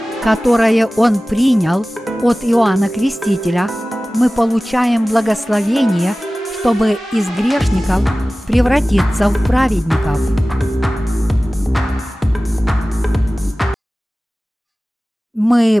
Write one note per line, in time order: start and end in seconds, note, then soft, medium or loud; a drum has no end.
0.00 6.68 A3 medium
0.00 6.68 D4 medium
0.00 0.12 E4 medium
0.00 6.68 G4 loud
0.00 6.68 C5 medium
0.00 1.09 D5 medium
0.00 riser medium
0.12 closed hi-hat soft
0.22 0.36 A3 medium
0.22 0.36 C4 medium
0.22 0.36 E4 medium
0.22 0.36 B4 loud
0.22 closed hi-hat medium
0.22 riser medium
0.35 closed hi-hat medium
0.45 open hi-hat loud
0.68 closed hi-hat medium
0.81 closed hi-hat medium
0.91 6.68 E5 medium
0.91 open hi-hat medium
1.14 closed hi-hat medium
1.27 closed hi-hat medium
1.38 open hi-hat loud
1.61 closed hi-hat medium
1.73 closed hi-hat medium
1.84 open hi-hat medium
1.96 cross-stick medium
1.96 closed hi-hat soft
2.07 2.21 A3 loud
2.07 2.21 C4 medium
2.07 2.21 E4 medium
2.07 2.21 B4 loud
2.07 closed hi-hat medium
2.20 closed hi-hat medium
2.30 open hi-hat loud
2.53 2.61 G4 medium
2.53 closed hi-hat medium
2.66 2.72 G4 medium
2.66 cross-stick medium
2.66 closed hi-hat medium
2.76 open hi-hat medium
2.99 closed hi-hat medium
3.12 closed hi-hat medium
3.22 3.58 G4 medium
3.22 cross-stick medium
3.22 open hi-hat loud
3.45 closed hi-hat medium
3.58 closed hi-hat medium
3.68 3.88 A3 medium
3.68 3.88 C4 medium
3.68 3.88 E4 medium
3.68 3.88 B4 medium
3.68 open hi-hat loud
3.81 closed hi-hat soft
3.91 4.05 A3 medium
3.91 4.05 C4 medium
3.91 4.05 E4 medium
3.91 4.05 B4 loud
3.91 closed hi-hat medium
4.04 closed hi-hat soft
4.15 open hi-hat loud
4.38 closed hi-hat medium
4.50 closed hi-hat medium
4.61 open hi-hat loud
4.84 closed hi-hat medium
4.97 closed hi-hat medium
5.07 open hi-hat loud
5.30 closed hi-hat medium
5.43 closed hi-hat medium
5.53 open hi-hat loud
5.66 closed hi-hat soft
5.76 5.90 A3 loud
5.76 5.90 C4 medium
5.76 5.90 E4 medium
5.76 5.90 B4 loud
5.76 closed hi-hat medium
5.89 closed hi-hat medium
5.99 open hi-hat loud
6.22 6.30 G4 medium
6.22 closed hi-hat medium
6.35 6.42 G4 medium
6.35 closed hi-hat soft
6.45 open hi-hat medium
6.58 6.69 G4 medium
7.15 7.50 E4 medium
7.27 high tom medium
7.38 mid tom medium
7.50 snare medium
7.61 7.82 A1 medium
7.61 kick loud
7.61 closed hi-hat medium
7.61 crash loud
7.73 closed hi-hat medium
7.84 7.95 G1 loud
7.84 open hi-hat loud
7.97 8.28 C2 loud
7.97 closed hi-hat soft
8.07 kick loud
8.07 clap loud
8.07 closed hi-hat medium
8.20 closed hi-hat medium
8.30 open hi-hat medium
8.43 closed hi-hat soft
8.53 8.87 A1 loud
8.53 kick loud
8.53 closed hi-hat medium
8.66 cross-stick medium
8.66 closed hi-hat medium
8.76 open hi-hat loud
8.89 8.98 A1 medium
8.89 closed hi-hat soft
8.99 9.33 A1 loud
8.99 kick loud
8.99 clap loud
8.99 closed hi-hat medium
9.12 closed hi-hat medium
9.22 open hi-hat medium
9.35 9.44 A1 loud
9.35 cross-stick medium
9.45 9.67 A1 loud
9.45 kick loud
9.45 cross-stick medium
9.45 closed hi-hat medium
9.58 closed hi-hat medium
9.68 9.79 G1 loud
9.68 open hi-hat loud
9.81 closed hi-hat soft
9.91 10.00 G4 medium
9.91 kick loud
9.91 clap loud
9.91 closed hi-hat medium
10.04 10.13 G1 medium
10.04 10.11 G4 medium
10.04 closed hi-hat medium
10.15 10.25 C2 loud
10.15 open hi-hat loud
10.27 10.48 A1 loud
10.27 closed hi-hat soft
10.38 kick loud
10.38 closed hi-hat medium
10.50 10.95 C2 loud
10.50 clap soft
10.50 closed hi-hat medium
10.61 10.97 G4 medium
10.61 kick medium
10.61 cross-stick medium
10.61 open hi-hat loud
10.73 closed hi-hat soft
10.84 kick loud
10.84 clap loud
10.84 closed hi-hat medium
10.97 11.28 A1 loud
10.97 closed hi-hat medium
11.07 open hi-hat loud
11.30 11.51 A1 loud
11.30 kick loud
11.30 closed hi-hat medium
11.43 closed hi-hat medium
11.53 11.64 G1 medium
11.53 open hi-hat loud
11.66 11.98 C2 loud
11.66 closed hi-hat soft
11.76 kick loud
11.76 clap loud
11.76 closed hi-hat medium
11.89 closed hi-hat soft
11.99 open hi-hat loud
12.12 closed hi-hat soft
12.22 12.56 A1 loud
12.22 kick loud
12.22 closed hi-hat medium
12.35 cross-stick medium
12.35 closed hi-hat medium
12.45 open hi-hat loud
12.58 12.67 A1 medium
12.58 closed hi-hat soft
12.68 13.02 A1 medium
12.68 kick loud
12.68 clap loud
12.68 closed hi-hat medium
12.81 closed hi-hat medium
12.91 open hi-hat loud
13.04 13.13 A1 loud
13.04 cross-stick medium
13.15 13.36 A1 loud
13.15 kick loud
13.15 cross-stick medium
13.15 closed hi-hat medium
13.27 closed hi-hat medium
13.38 13.48 G1 loud
13.38 open hi-hat loud
13.50 closed hi-hat soft
13.61 13.69 G4 medium
13.61 kick loud
13.61 clap loud
13.61 closed hi-hat medium